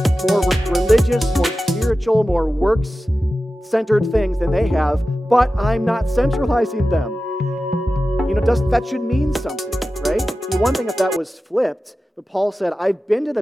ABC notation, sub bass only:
X:1
M:4/4
L:1/16
Q:"Swing 16ths" 1/4=129
K:F#m
V:1 name="Sub bass" clef=bass
z3 F,,,4 A,,, z2 F,,, B,,, z3 B,,, | F,,, z2 F,,,4 A,,, z2 C,, C,, z4 | z3 F,,,4 A,,, C,, z A,,, z3 F,,, F,,, | F,,, z2 F,,,4 A,,, z2 C,, C,, z4 |
z3 F,,,4 A,,, C,, z A,,, z3 C,, F,,, | F,,, z2 F,,,4 A,,, z2 C,, C,, z4 |]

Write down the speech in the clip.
more religious, more spiritual, more works centered things than they have, but I'm not centralizing them. You know, does, that should mean something, right? It'd be one thing if that was flipped, but Paul said, I've been to the